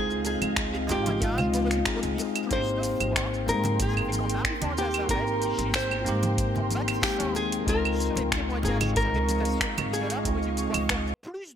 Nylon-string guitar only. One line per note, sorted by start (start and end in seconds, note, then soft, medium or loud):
0.00 0.25 G#4 loud
0.27 0.86 G#4 medium
0.92 1.21 G4 medium
1.23 2.15 F4 medium
2.53 3.49 C5 loud
3.49 3.81 A#4 medium
3.82 4.78 G#4 medium
4.78 5.10 G4 medium
5.11 5.75 A#4 loud
5.76 6.67 C5 medium
7.03 7.36 G4 medium
7.36 7.69 G#4 loud
7.69 8.28 A#4 loud
8.65 8.96 G#4 medium
8.97 9.93 A#4 loud
9.93 11.14 G#4 medium